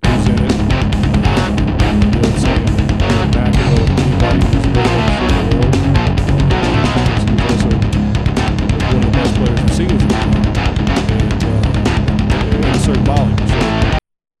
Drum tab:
CC |----------------|----------------|x---------------|----------------|
RD |----------------|----------------|----------------|----------------|
HH |o---o---o---o---|o---o---o---o---|----o---o---o---|o---o---o-------|
SD |----o-------o---|----o-------o---|----o-------o---|----o-------o-oo|
T2 |----------------|----------------|----------------|-------------o--|
BD |o-oo--oooooo--o-|o-oo--oooooo--o-|o-oo--oooooo--o-|o-oo--oooooo----|

CC |----------------|----------------|----------------|----------------|
RD |b---b---b---b---|b---b---b---b---|b---b---b---b---|b---b---b---b---|
HH |----------------|----------------|----------------|----------------|
SD |----o-------o---|----o-------o---|----o-------o---|----o-------o---|
T2 |----------------|----------------|----------------|----------------|
BD |oooo-oooo-oo-ooo|oooo-oooo-oo-ooo|oooo-oooo-oo-ooo|oooo-oooo-oo--oo|